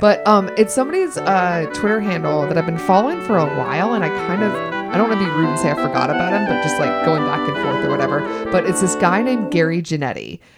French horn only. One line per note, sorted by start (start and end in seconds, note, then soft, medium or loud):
0.39 0.53 A3 soft
0.77 0.91 A3 soft
1.15 1.35 D3 medium
1.33 1.53 F#3 soft
1.51 1.71 A3 soft
1.69 1.89 D4 soft
1.88 2.08 A3 soft
2.06 2.23 F#3 soft
2.24 2.43 D3 medium
2.42 2.61 F#3 soft
2.60 2.79 A3 soft
2.77 2.96 D4 soft
2.95 3.14 A3 medium
3.12 3.29 F#3 medium
3.30 3.50 B2 medium
3.48 3.67 E3 medium
3.65 3.85 G3 medium
3.83 4.03 B3 medium
4.02 4.21 G3 medium
4.19 4.36 E3 medium
4.37 4.56 B2 medium
4.55 4.75 E3 medium
4.73 4.92 G3 medium
4.91 5.10 B3 medium
5.08 5.27 G3 medium
5.25 5.42 E3 medium
5.42 5.50 B3 medium
5.60 5.68 B3 medium
5.77 5.85 B3 medium
5.94 6.02 B3 medium
6.12 6.20 B3 medium
6.30 6.38 B3 medium
6.47 6.55 B3 medium
6.65 6.73 B3 medium
6.83 6.91 B3 medium
7.01 7.09 B3 medium
7.18 7.27 B3 medium
7.36 7.45 B3 medium
7.54 8.30 G3 medium
8.28 8.65 A3 medium
8.65 8.99 A3 medium
9.04 9.15 B3 medium
9.14 9.24 A3 soft
9.22 9.42 B3 medium
9.41 9.50 C4 medium
9.50 9.54 D4 medium
9.59 9.68 C4 medium